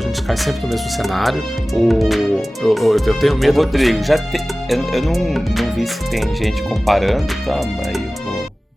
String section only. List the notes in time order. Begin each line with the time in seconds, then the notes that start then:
Already playing: C3 A#3 D#4
2.99 C3 F3 G#4
6.44 C3 A#3 D#4